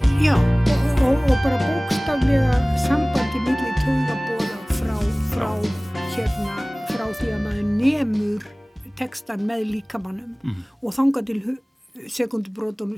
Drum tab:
HH |xxxxxxxx|xxxxxxxx|xxxxxxxx|xxxxxxxx|
TB |--x---x-|--x---x-|--x---x-|--x---x-|
SD |--o--oo-|--o---o-|--o---o-|--o---o-|
BD |o--oo--o|o---o--o|o---o--o|o---o--o|

HH |xxxxxxxx|
TB |--x---x-|
SD |--o--oo-|
BD |o--oo--o|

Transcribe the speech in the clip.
já og, og bara bókstaflega sambandi millir taugabóða frá, frá hérna frá því að maður nemur tekstan með líkamannum mm og þanga til sekundubrótunum